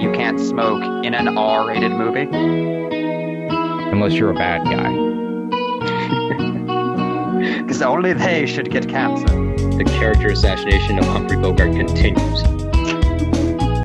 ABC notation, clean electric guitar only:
X:1
M:4/4
L:1/8
Q:1/4=104
K:B
V:1 name="Clean electric guitar"
C2 F2 G G F2 | E2 D2 E E2 G | A3 B A A F F | F6 z C- |
C2 F2 G G F2 | E2 D2 E E2 G |]